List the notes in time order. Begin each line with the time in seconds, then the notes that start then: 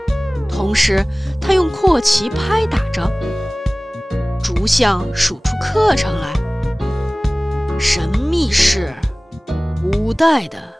0.08 C#2 C#5, kick, closed hi-hat
0.35 C#3, closed hi-hat
0.52 F3 G#3 C#4 F4 G#4 C#5, closed hi-hat
0.81 C2, closed hi-hat
0.97 C#2, kick, cross-stick, closed hi-hat
1.25 C#3, muted clean electric guitar stroke, closed hi-hat
1.41 F3 G#3 C#4 F4 G#4 C#5, closed hi-hat
1.70 C#3, closed hi-hat
1.87 kick, closed hi-hat
2.15 D#2 A#2, closed hi-hat
2.30 D#2 F#3 A#3 D#4 F#4 A#4 D#5, closed hi-hat
2.59 D#2 A#2, closed hi-hat
2.77 G#1 C#5, kick, cross-stick, closed hi-hat
3.04 D#2 A#2, kick, closed hi-hat
3.21 F#3 A#3 D#4 F#4 A#4 D#5, open hi-hat
3.50 closed hi-hat
3.66 kick, closed hi-hat
3.93 A#2, closed hi-hat
4.10 A#1 F3 A#3 C#4 F4 A#4 C#5, closed hi-hat
4.40 closed hi-hat
4.56 G#1, kick, cross-stick, closed hi-hat
4.83 A#2, muted clean electric guitar stroke, closed hi-hat
5.00 F3 A#3 C#4 F4 A#4 C#5, closed hi-hat
5.29 A#2, closed hi-hat
5.44 F#1 F#5, kick, closed hi-hat
5.73 F#2 C#3 D#5, closed hi-hat
5.89 G#1 F#3 A#3 C#4 F#4 A#4 C#5, closed hi-hat
6.19 F#2 C#3, closed hi-hat
6.35 A#1 A#4, kick, cross-stick, closed hi-hat
6.63 F#2 C#3 A#4, kick, closed hi-hat
6.80 C2 F#3 A#3 C#4 F#4 G#4 A#4 C#5, open hi-hat
7.09 closed hi-hat
7.24 C#2, kick, closed hi-hat
7.51 C#3, closed hi-hat
7.68 F3 G#3 C#4 F4 G#4 C#5, closed hi-hat
7.97 C2, closed hi-hat
8.14 C#2, kick, cross-stick, closed hi-hat
8.41 C#3, muted clean electric guitar stroke, closed hi-hat
8.58 F3 G#3 C#4 F4 G#4 C#5, closed hi-hat
8.87 C#3, closed hi-hat
9.03 kick, closed hi-hat
9.32 D#2 A#2, closed hi-hat
9.47 D#2 F#3 A#3 D#4 F#4 A#4 D#5, closed hi-hat
9.76 D#2 A#2, closed hi-hat
9.93 G#1, kick, cross-stick, closed hi-hat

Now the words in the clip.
同时，他用阔旗拍打着，逐项数出课程来。神秘是古代的